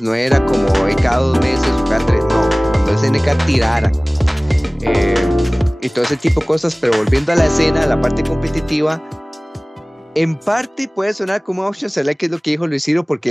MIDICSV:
0, 0, Header, 1, 4, 480
1, 0, Start_track
1, 0, Key_signature, 1, "minor"
1, 0, Tempo, 441176
1, 343, Time_signature, 4, 2, 24, 8
1, 14381, End_track
2, 0, Start_track
2, 0, Title_t, "Grand piano"
2, 0, Program_c, 0, 0
2, 344, Note_on_c, 0, 62, 89
2, 344, Note_on_c, 0, 64, 86
2, 344, Note_on_c, 0, 67, 105
2, 345, Note_on_c, 0, 59, 91
2, 1063, Note_off_c, 0, 62, 0
2, 1063, Note_off_c, 0, 64, 0
2, 1064, Note_off_c, 0, 59, 0
2, 1064, Note_off_c, 0, 67, 0
2, 1456, Note_on_c, 0, 59, 90
2, 1456, Note_on_c, 0, 62, 83
2, 1456, Note_on_c, 0, 67, 99
2, 1457, Note_on_c, 0, 64, 82
2, 1527, Note_off_c, 0, 59, 0
2, 1527, Note_off_c, 0, 64, 0
2, 1527, Note_off_c, 0, 67, 0
2, 1528, Note_off_c, 0, 62, 0
2, 1543, Note_on_c, 0, 59, 83
2, 1543, Note_on_c, 0, 64, 74
2, 1544, Note_on_c, 0, 62, 79
2, 2242, Note_off_c, 0, 59, 0
2, 2242, Note_off_c, 0, 62, 0
2, 2242, Note_off_c, 0, 64, 0
2, 2263, Note_on_c, 0, 64, 73
2, 2263, Note_on_c, 0, 67, 72
2, 2263, Note_on_c, 0, 72, 86
2, 2264, Note_on_c, 0, 69, 68
2, 2482, Note_off_c, 0, 64, 0
2, 2482, Note_off_c, 0, 67, 0
2, 2482, Note_off_c, 0, 69, 0
2, 2482, Note_off_c, 0, 72, 0
2, 2503, Note_on_c, 0, 67, 86
2, 2504, Note_on_c, 0, 64, 90
2, 2504, Note_on_c, 0, 69, 86
2, 2504, Note_on_c, 0, 72, 100
2, 3933, Note_off_c, 0, 64, 0
2, 3933, Note_off_c, 0, 67, 0
2, 3933, Note_off_c, 0, 69, 0
2, 3933, Note_off_c, 0, 72, 0
2, 5294, Note_on_c, 0, 65, 105
2, 5295, Note_on_c, 0, 57, 90
2, 5295, Note_on_c, 0, 60, 82
2, 5295, Note_on_c, 0, 62, 81
2, 5365, Note_off_c, 0, 57, 0
2, 5365, Note_off_c, 0, 60, 0
2, 5365, Note_off_c, 0, 62, 0
2, 5366, Note_off_c, 0, 65, 0
2, 5381, Note_on_c, 0, 60, 77
2, 5381, Note_on_c, 0, 62, 79
2, 5382, Note_on_c, 0, 57, 87
2, 5382, Note_on_c, 0, 65, 95
2, 5851, Note_off_c, 0, 60, 0
2, 5851, Note_off_c, 0, 62, 0
2, 5852, Note_off_c, 0, 57, 0
2, 5852, Note_off_c, 0, 65, 0
2, 8022, Note_on_c, 0, 64, 74
2, 8023, Note_on_c, 0, 59, 79
2, 8023, Note_on_c, 0, 62, 74
2, 8023, Note_on_c, 0, 67, 94
2, 12942, Note_off_c, 0, 59, 0
2, 12942, Note_off_c, 0, 62, 0
2, 12942, Note_off_c, 0, 64, 0
2, 12942, Note_off_c, 0, 67, 0
2, 14381, End_track
3, 0, Start_track
3, 0, Title_t, "Detuned saw bass"
3, 0, Program_c, 1, 39
3, 343, Note_on_c, 1, 28, 99
3, 707, Note_off_c, 1, 28, 0
3, 735, Note_on_c, 1, 28, 88
3, 1216, Note_on_c, 1, 40, 83
3, 1232, Note_off_c, 1, 28, 0
3, 1527, Note_off_c, 1, 40, 0
3, 1544, Note_on_c, 1, 35, 102
3, 1907, Note_off_c, 1, 35, 0
3, 1935, Note_on_c, 1, 28, 97
3, 2246, Note_off_c, 1, 28, 0
3, 2263, Note_on_c, 1, 33, 97
3, 2627, Note_off_c, 1, 33, 0
3, 2655, Note_on_c, 1, 33, 91
3, 3137, Note_on_c, 1, 45, 86
3, 3153, Note_off_c, 1, 33, 0
3, 3447, Note_off_c, 1, 45, 0
3, 3463, Note_on_c, 1, 40, 101
3, 3827, Note_off_c, 1, 40, 0
3, 3855, Note_on_c, 1, 38, 99
3, 4166, Note_off_c, 1, 38, 0
3, 4182, Note_on_c, 1, 38, 97
3, 4547, Note_off_c, 1, 38, 0
3, 4575, Note_on_c, 1, 38, 92
3, 5057, Note_on_c, 1, 26, 84
3, 5073, Note_off_c, 1, 38, 0
3, 5367, Note_off_c, 1, 26, 0
3, 5382, Note_on_c, 1, 33, 101
3, 5746, Note_off_c, 1, 33, 0
3, 5776, Note_on_c, 1, 35, 103
3, 6087, Note_off_c, 1, 35, 0
3, 8023, Note_on_c, 1, 28, 92
3, 9419, Note_off_c, 1, 28, 0
3, 14381, End_track
4, 0, Start_track
4, 0, Title_t, "Drums"
4, 343, Note_on_c, 9, 36, 118
4, 452, Note_off_c, 9, 36, 0
4, 582, Note_on_c, 9, 46, 108
4, 691, Note_off_c, 9, 46, 0
4, 734, Note_on_c, 9, 42, 66
4, 735, Note_on_c, 9, 36, 100
4, 822, Note_on_c, 9, 39, 117
4, 843, Note_off_c, 9, 42, 0
4, 844, Note_off_c, 9, 36, 0
4, 931, Note_off_c, 9, 39, 0
4, 976, Note_on_c, 9, 42, 39
4, 1062, Note_on_c, 9, 46, 99
4, 1062, Note_on_c, 9, 75, 75
4, 1063, Note_on_c, 9, 36, 107
4, 1085, Note_off_c, 9, 42, 0
4, 1171, Note_off_c, 9, 36, 0
4, 1171, Note_off_c, 9, 46, 0
4, 1171, Note_off_c, 9, 75, 0
4, 1216, Note_on_c, 9, 37, 74
4, 1216, Note_on_c, 9, 42, 65
4, 1325, Note_off_c, 9, 37, 0
4, 1325, Note_off_c, 9, 42, 0
4, 1543, Note_on_c, 9, 36, 58
4, 1543, Note_on_c, 9, 37, 70
4, 1543, Note_on_c, 9, 46, 110
4, 1652, Note_off_c, 9, 36, 0
4, 1652, Note_off_c, 9, 37, 0
4, 1652, Note_off_c, 9, 46, 0
4, 1697, Note_on_c, 9, 42, 62
4, 1784, Note_on_c, 9, 39, 125
4, 1806, Note_off_c, 9, 42, 0
4, 1893, Note_off_c, 9, 39, 0
4, 1937, Note_on_c, 9, 42, 52
4, 2024, Note_on_c, 9, 46, 101
4, 2045, Note_off_c, 9, 42, 0
4, 2132, Note_off_c, 9, 46, 0
4, 2176, Note_on_c, 9, 37, 59
4, 2176, Note_on_c, 9, 42, 64
4, 2262, Note_on_c, 9, 36, 122
4, 2285, Note_off_c, 9, 37, 0
4, 2285, Note_off_c, 9, 42, 0
4, 2371, Note_off_c, 9, 36, 0
4, 2502, Note_on_c, 9, 46, 111
4, 2610, Note_off_c, 9, 46, 0
4, 2654, Note_on_c, 9, 42, 63
4, 2742, Note_on_c, 9, 39, 125
4, 2763, Note_off_c, 9, 42, 0
4, 2851, Note_off_c, 9, 39, 0
4, 2895, Note_on_c, 9, 42, 37
4, 2980, Note_on_c, 9, 46, 98
4, 2980, Note_on_c, 9, 75, 75
4, 2983, Note_on_c, 9, 36, 114
4, 3003, Note_off_c, 9, 42, 0
4, 3089, Note_off_c, 9, 46, 0
4, 3089, Note_off_c, 9, 75, 0
4, 3091, Note_off_c, 9, 36, 0
4, 3133, Note_on_c, 9, 37, 71
4, 3133, Note_on_c, 9, 42, 63
4, 3242, Note_off_c, 9, 37, 0
4, 3242, Note_off_c, 9, 42, 0
4, 3461, Note_on_c, 9, 46, 105
4, 3570, Note_off_c, 9, 46, 0
4, 3614, Note_on_c, 9, 37, 68
4, 3614, Note_on_c, 9, 42, 62
4, 3702, Note_on_c, 9, 39, 127
4, 3723, Note_off_c, 9, 37, 0
4, 3723, Note_off_c, 9, 42, 0
4, 3811, Note_off_c, 9, 39, 0
4, 3855, Note_on_c, 9, 42, 51
4, 3856, Note_on_c, 9, 36, 109
4, 3943, Note_on_c, 9, 39, 66
4, 3943, Note_on_c, 9, 46, 99
4, 3964, Note_off_c, 9, 36, 0
4, 3964, Note_off_c, 9, 42, 0
4, 4052, Note_off_c, 9, 39, 0
4, 4052, Note_off_c, 9, 46, 0
4, 4097, Note_on_c, 9, 42, 67
4, 4097, Note_on_c, 9, 75, 77
4, 4182, Note_on_c, 9, 36, 122
4, 4206, Note_off_c, 9, 42, 0
4, 4206, Note_off_c, 9, 75, 0
4, 4291, Note_off_c, 9, 36, 0
4, 4422, Note_on_c, 9, 46, 101
4, 4531, Note_off_c, 9, 46, 0
4, 4575, Note_on_c, 9, 36, 104
4, 4575, Note_on_c, 9, 42, 63
4, 4662, Note_on_c, 9, 39, 127
4, 4684, Note_off_c, 9, 36, 0
4, 4684, Note_off_c, 9, 42, 0
4, 4770, Note_off_c, 9, 39, 0
4, 4815, Note_on_c, 9, 42, 37
4, 4901, Note_on_c, 9, 46, 96
4, 4901, Note_on_c, 9, 75, 78
4, 4902, Note_on_c, 9, 36, 113
4, 4924, Note_off_c, 9, 42, 0
4, 5010, Note_off_c, 9, 46, 0
4, 5010, Note_off_c, 9, 75, 0
4, 5011, Note_off_c, 9, 36, 0
4, 5054, Note_on_c, 9, 37, 69
4, 5054, Note_on_c, 9, 42, 63
4, 5163, Note_off_c, 9, 37, 0
4, 5163, Note_off_c, 9, 42, 0
4, 5382, Note_on_c, 9, 36, 66
4, 5382, Note_on_c, 9, 37, 69
4, 5382, Note_on_c, 9, 46, 104
4, 5490, Note_off_c, 9, 36, 0
4, 5491, Note_off_c, 9, 37, 0
4, 5491, Note_off_c, 9, 46, 0
4, 5534, Note_on_c, 9, 42, 61
4, 5622, Note_on_c, 9, 39, 127
4, 5643, Note_off_c, 9, 42, 0
4, 5731, Note_off_c, 9, 39, 0
4, 5775, Note_on_c, 9, 42, 50
4, 5860, Note_on_c, 9, 46, 93
4, 5884, Note_off_c, 9, 42, 0
4, 5969, Note_off_c, 9, 46, 0
4, 6013, Note_on_c, 9, 37, 58
4, 6013, Note_on_c, 9, 42, 63
4, 6101, Note_on_c, 9, 36, 118
4, 6122, Note_off_c, 9, 37, 0
4, 6122, Note_off_c, 9, 42, 0
4, 6210, Note_off_c, 9, 36, 0
4, 6340, Note_on_c, 9, 46, 101
4, 6449, Note_off_c, 9, 46, 0
4, 6494, Note_on_c, 9, 42, 64
4, 6580, Note_on_c, 9, 39, 123
4, 6603, Note_off_c, 9, 42, 0
4, 6688, Note_off_c, 9, 39, 0
4, 6734, Note_on_c, 9, 42, 36
4, 6821, Note_on_c, 9, 46, 93
4, 6821, Note_on_c, 9, 75, 86
4, 6822, Note_on_c, 9, 36, 109
4, 6843, Note_off_c, 9, 42, 0
4, 6930, Note_off_c, 9, 46, 0
4, 6930, Note_off_c, 9, 75, 0
4, 6931, Note_off_c, 9, 36, 0
4, 6973, Note_on_c, 9, 37, 69
4, 6973, Note_on_c, 9, 42, 64
4, 7082, Note_off_c, 9, 37, 0
4, 7082, Note_off_c, 9, 42, 0
4, 7302, Note_on_c, 9, 46, 100
4, 7411, Note_off_c, 9, 46, 0
4, 7455, Note_on_c, 9, 37, 62
4, 7455, Note_on_c, 9, 42, 64
4, 7543, Note_on_c, 9, 39, 127
4, 7564, Note_off_c, 9, 37, 0
4, 7564, Note_off_c, 9, 42, 0
4, 7652, Note_off_c, 9, 39, 0
4, 7695, Note_on_c, 9, 36, 112
4, 7697, Note_on_c, 9, 42, 51
4, 7784, Note_on_c, 9, 39, 64
4, 7784, Note_on_c, 9, 46, 98
4, 7804, Note_off_c, 9, 36, 0
4, 7805, Note_off_c, 9, 42, 0
4, 7892, Note_off_c, 9, 39, 0
4, 7892, Note_off_c, 9, 46, 0
4, 7935, Note_on_c, 9, 42, 65
4, 7935, Note_on_c, 9, 75, 81
4, 8022, Note_on_c, 9, 36, 108
4, 8023, Note_on_c, 9, 49, 91
4, 8044, Note_off_c, 9, 42, 0
4, 8044, Note_off_c, 9, 75, 0
4, 8131, Note_off_c, 9, 36, 0
4, 8132, Note_off_c, 9, 49, 0
4, 14381, End_track
0, 0, End_of_file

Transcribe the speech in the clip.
no era como cada dos meses o cada tres, no, cuando SNK tirara. Eh, y todo ese tipo de cosas, pero volviendo a la escena, a la parte competitiva, en parte puede sonar como option select, que es lo que dijo Luis Ciro, porque